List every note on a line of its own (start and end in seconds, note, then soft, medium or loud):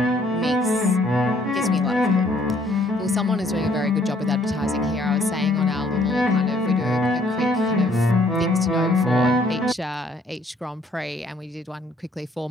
0.00 0.21 B3 medium
0.21 0.42 A3 medium
0.42 0.64 B3 medium
0.64 0.84 A3 medium
0.84 1.05 F#3 medium
1.05 1.25 B2 medium
1.26 1.46 A3 medium
1.46 1.66 C#4 medium
1.65 1.87 F#3 medium
1.88 2.08 B3 medium
2.06 2.27 F#3 medium
2.27 2.46 D2 medium
2.48 2.67 A3 soft
2.68 2.86 G3 soft
2.88 3.06 A3 soft
3.06 3.24 G3 soft
3.26 3.44 F#3 soft
3.42 3.61 C#2 medium
3.63 3.81 A3 medium
3.84 4.01 G3 soft
4.02 4.21 A3 soft
4.24 4.42 G3 soft
4.43 4.62 A3 soft
4.62 4.81 D2 medium
4.82 5.00 A3 soft
5.02 5.19 G3 soft
5.21 5.38 A3 medium
5.39 5.56 G3 soft
5.57 5.75 F#3 soft
5.75 5.92 D2 medium
5.93 6.11 G3 medium
6.11 6.28 B3 medium
6.28 6.46 F#3 medium
6.46 6.64 A3 medium
6.65 6.83 F#3 medium
6.82 7.00 B2 medium
7.03 7.20 B3 medium
7.21 7.37 A3 medium
7.38 7.55 B3 medium
7.57 7.73 A3 medium
7.75 7.92 F#3 medium
7.90 8.08 A#2 medium
8.09 8.28 F#3 medium
8.29 8.47 E3 medium
8.47 8.67 F#3 medium
8.68 8.87 E3 medium
8.87 9.06 F#3 medium
9.05 9.24 B2 medium
9.24 9.43 B3 medium
9.44 9.62 A3 medium
9.62 9.72 B3 medium